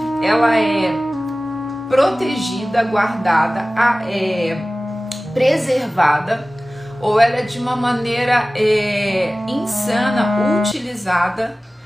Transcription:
Already playing: D#4
1.13 C#4
2.09 B3
2.59 A3
4.11 G#3
5.23 D#3
5.85 C#3
9.08 A3
9.71 G#3

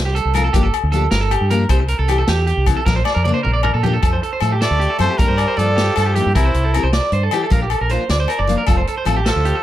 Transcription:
Already playing: C2
0.05 G4
0.15 A4, closed hi-hat
0.25 C2
0.34 F3 A3 C4 F4 A#4, closed hi-hat, low agogo
0.44 A4
0.53 G1 F3 A#3 D4 G4, kick, closed hi-hat
0.63 A4
0.74 closed hi-hat, low agogo
0.83 D2
0.92 F3 A#3 D4 G4 A4, closed hi-hat
1.11 G1 A#4, snare, closed hi-hat
1.21 A4
1.31 G4, closed hi-hat, low agogo
1.41 G2
1.50 F3 A#3 D4 G4 A#4, closed hi-hat
1.69 C2 C4 E4 G4 C5, muted steel-string acoustic guitar stroke, kick, closed hi-hat, low agogo
1.80 muted clean electric guitar stroke
1.88 A#4, closed hi-hat
1.99 C2 A4
2.08 E3 C4 E4 G4, closed hi-hat, low agogo
2.18 A4
2.27 E2 G4, snare, closed hi-hat
2.47 G4, closed hi-hat
2.57 C2
2.66 E3 C4 E4 G4, kick, closed hi-hat, low agogo
2.77 A4
2.86 A#1 F3 D4 A#4, muted steel-string acoustic guitar stroke, kick, snare
2.96 C5
3.05 D5, snare, low agogo
3.15 F2 A#4
3.24 A#3 D5, muted steel-string acoustic guitar stroke, high tom
3.29 D4
3.34 C5
3.43 A#1 A#4, mid tom
3.53 D5
3.63 A#4, mid tom, low agogo
3.74 A#2 A4
3.83 F3 A#3 G4, floor tom
3.87 D4
3.93 A4
4.02 F2 F3 A3 C4 A4, kick, closed hi-hat, low agogo
4.13 C5
4.23 A4, closed hi-hat
4.33 C5
4.41 A2 F3 A3 A4, closed hi-hat, low agogo
4.45 C4
4.52 G4
4.61 A3 A4 D5, snare, closed hi-hat
4.71 D2
4.80 G4, closed hi-hat
4.90 A4
4.99 F#2 F3 A3 C4 C5, closed hi-hat, low agogo
5.10 G4
5.18 G2 F3 G3 A#3 D4 A#4, kick, closed hi-hat
5.28 G2 C5
5.37 D5, closed hi-hat, low agogo
5.48 C5
5.57 G2 F3 A#3 D4 A4 D5, closed hi-hat
5.76 G4, snare, closed hi-hat
5.96 G2 A4, snare, closed hi-hat, low agogo
6.06 G4
6.15 E3 F3 A#3 D4 G4, closed hi-hat
6.26 G2
6.35 C2 C3 E3 C4 E4 G4 A#4, kick, closed hi-hat, low agogo
6.45 C5
6.54 C2, closed hi-hat
6.64 A4
6.74 E3 C4 E4 A#4, closed hi-hat, low agogo
6.78 G4
6.83 C2 C5
6.93 D5, snare, closed hi-hat
7.12 G2 C5, closed hi-hat
7.23 A4
7.31 E3 C4 E4 G4, closed hi-hat, low agogo
7.35 G4
7.44 A4
7.50 A#1 F3 A#3 D4 F4 A#4, kick, closed hi-hat
7.62 G4
7.70 A4, closed hi-hat, low agogo
7.81 A#1 A#4
7.90 F3 A#3 D4 F4 C5, closed hi-hat
8.09 D2 D5, snare, closed hi-hat
8.20 C5
8.28 A#4, closed hi-hat, low agogo
8.39 F#1 D5
8.47 F3 A#3 D4 F4, closed hi-hat
8.58 A#4
8.67 F1 F3 A3 C4 F4 A4, kick, closed hi-hat, low agogo
8.77 C5
8.87 A4, closed hi-hat
8.98 C5
9.05 A1 F3 A3 C4 F4 A4, closed hi-hat, low agogo
9.16 G4
9.26 F3 A4, snare, closed hi-hat
9.36 D2
9.45 G4, closed hi-hat
9.55 A4

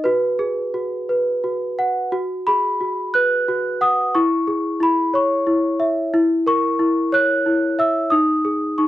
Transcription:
0.04 F#4 B4
0.39 G#4
0.74 F#4
1.09 B4
1.44 F#4
1.79 F#5
2.12 F#4
2.47 G#4 B5
2.81 F#4
3.14 B4 F#6
3.48 F#4
3.81 F#5 D#6
4.15 E4 C#6
4.47 G#4
4.80 E4 B5
5.14 C#5 C#6
5.47 E4
5.80 E5
6.14 E4
6.47 A#4 C#6
6.79 E4
7.12 C#5 F#6
7.46 E4
7.79 E5 E6
8.10 D#4 D#6
8.45 G#4
8.78 D#4 C#6

